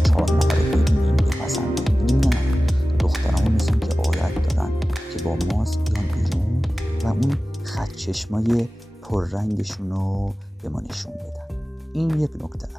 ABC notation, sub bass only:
X:1
M:4/4
L:1/16
Q:"Swing 16ths" 1/4=132
K:Eb
V:1 name="Sub bass" clef=bass
E,,4- E,, z D,,4- D,, z4 z | C,,6 D,,4- D,, C,,3 E,,2- | E,,4- E,, z D,,4- D,, z4 z | E,,6 F,,4- F,, E,,3 G,,2- |
G,,4- G,, z F,,4- F,, z4 z | E,,6 F,,4- F,, E,,3 G,,2- | G,,4- G,, z F,,4- F,, z4 z |]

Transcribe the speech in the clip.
چهار نفر رو ببینیم بپسندیم. دیدیم نه دخترامون مثل که عادت دارن که با ماسک بیان بیرون و اون خط چشمای پررنگشون رو به ما نشون بدن. این یک نکته